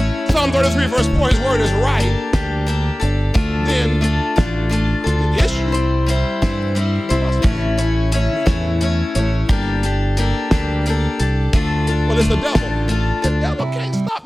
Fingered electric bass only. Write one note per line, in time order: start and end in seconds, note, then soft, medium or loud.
0.29 0.84 E2 medium
0.97 1.25 D2 medium
1.31 2.14 G1 loud
2.34 2.89 D2 medium
3.02 3.29 G1 medium
3.36 4.18 D2 medium
4.38 4.93 A1 loud
5.06 5.34 D2 medium
5.40 6.23 C2 medium
6.42 6.97 G2 loud
7.11 7.38 C2 medium
7.44 8.27 A1 medium
8.47 9.02 E2 medium
9.16 9.43 A1 medium
9.49 10.32 G1 medium
10.51 11.06 D2 medium
11.20 11.47 C2 medium
11.53 12.36 D2 medium
12.55 13.11 A1 medium
13.24 13.52 D2 medium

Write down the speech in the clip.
Psalm 33, verse 4, his word is right. Then the issue must be me. Well, it's the devil. The devil can't stop